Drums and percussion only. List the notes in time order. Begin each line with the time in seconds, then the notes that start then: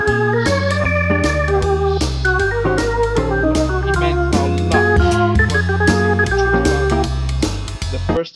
0.07 kick, ride
0.45 kick, snare, hi-hat pedal, ride
0.70 ride
0.85 kick
1.23 kick, snare, hi-hat pedal, ride
1.48 ride
1.62 kick, ride
2.01 kick, snare, hi-hat pedal, ride
2.25 ride
2.39 kick, ride
2.78 kick, snare, hi-hat pedal, ride
3.03 ride
3.16 kick, ride
3.55 kick, snare, hi-hat pedal, ride
3.94 kick, ride
4.32 kick, snare, hi-hat pedal, ride
4.58 ride
4.71 kick, ride
4.96 kick, crash
5.11 hi-hat pedal
5.35 kick, ride
5.49 kick, ride
5.87 kick, snare, hi-hat pedal, ride
6.26 kick, ride
6.65 kick, snare, hi-hat pedal, ride
6.89 ride
7.04 kick, ride
7.29 ride
7.42 kick, snare, hi-hat pedal, ride
7.68 ride
7.82 kick, ride